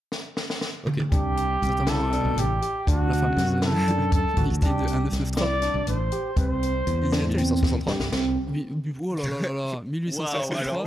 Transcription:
0.12 snare
0.37 snare
0.50 snare
0.61 snare
0.87 mid tom
1.00 mid tom
1.12 fingered electric bass C2, tine electric piano D4, trumpet G4, kick, closed hi-hat
1.37 closed hi-hat
1.62 fingered electric bass C2, closed hi-hat
1.87 tine electric piano E4, trumpet A4, snare, closed hi-hat
2.12 tine electric piano D4, closed hi-hat
2.25 fingered electric bass C2
2.37 fingered electric bass A1, trumpet G4, closed hi-hat
2.62 tine electric piano G4, closed hi-hat
2.87 fingered electric bass D2, tine electric piano D4, trumpet F#4, kick, closed hi-hat
3.13 closed hi-hat
3.37 fingered electric bass F#2, snare, closed hi-hat
3.62 tine electric piano E4, trumpet A4, snare, closed hi-hat
3.87 tine electric piano D4, closed hi-hat
4.12 trumpet A4, kick, closed hi-hat
4.37 fingered electric bass A1, tine electric piano F#4, kick, closed hi-hat
4.50 fingered electric bass D2
4.62 fingered electric bass C2, tine electric piano D4, trumpet G4, kick, closed hi-hat
4.87 closed hi-hat
5.12 fingered electric bass C2, snare, closed hi-hat
5.37 tine electric piano E4, trumpet D5, snare, closed hi-hat
5.62 tine electric piano D4, snare, closed hi-hat
5.74 fingered electric bass C2
5.87 fingered electric bass A1, trumpet C5, closed hi-hat
6.12 tine electric piano G4, closed hi-hat
6.36 fingered electric bass C2, tine electric piano C4, trumpet C5, kick, closed hi-hat
6.63 closed hi-hat
6.87 fingered electric bass E2, closed hi-hat
7.12 tine electric piano D4, snare, closed hi-hat
7.38 tine electric piano C4, closed hi-hat
7.63 kick, snare
7.87 fingered electric bass G2, tine electric piano G4, snare
8.00 fingered electric bass C2, snare
8.12 fingered electric bass C2, tine electric piano C4, snare, crash

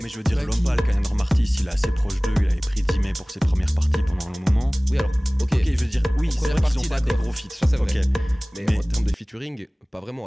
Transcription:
0.13 shaker
0.26 sub bass A#1, kick, shaker
0.40 shaker
0.52 open hi-hat, shaker
0.66 shaker
0.78 kick, cross-stick, shaker
0.92 shaker
1.05 open hi-hat, shaker
1.18 shaker
1.31 sub bass C2, kick, shaker
1.45 shaker
1.57 open hi-hat, shaker
1.71 sub bass G1, shaker
1.84 kick, cross-stick, shaker
1.98 shaker
2.10 open hi-hat, shaker
2.24 cross-stick, shaker
2.36 kick, shaker
2.50 shaker
2.63 open hi-hat, shaker
2.76 shaker
2.89 kick, cross-stick, shaker
3.03 shaker
3.15 open hi-hat, shaker
3.29 shaker
3.42 sub bass D2, kick, shaker
3.55 shaker
3.68 open hi-hat, shaker
3.82 shaker
3.94 kick, cross-stick, shaker
4.08 shaker
4.21 open hi-hat, shaker
4.34 shaker
4.47 sub bass C2, kick, shaker
4.61 shaker
4.73 open hi-hat, shaker
4.87 shaker
5.00 kick, cross-stick, shaker
5.13 shaker
5.26 open hi-hat, shaker
5.40 shaker
5.52 sub bass D2, kick, shaker
5.66 shaker
5.78 open hi-hat, shaker
5.92 sub bass A1, shaker
6.05 kick, cross-stick, shaker
6.19 shaker
6.31 open hi-hat, shaker
6.45 cross-stick, open hi-hat, shaker
6.57 kick, shaker
6.71 shaker
6.84 open hi-hat, shaker
6.97 shaker
7.10 kick, cross-stick, shaker
7.24 shaker
7.36 open hi-hat, shaker
7.50 shaker
7.63 sub bass C2, kick, shaker
7.76 shaker
7.89 open hi-hat, shaker
8.03 shaker
8.15 kick, cross-stick, shaker
8.29 shaker
8.41 open hi-hat, shaker
8.55 shaker
8.68 sub bass A#1, kick, shaker
8.82 shaker
8.94 open hi-hat, shaker
9.08 shaker

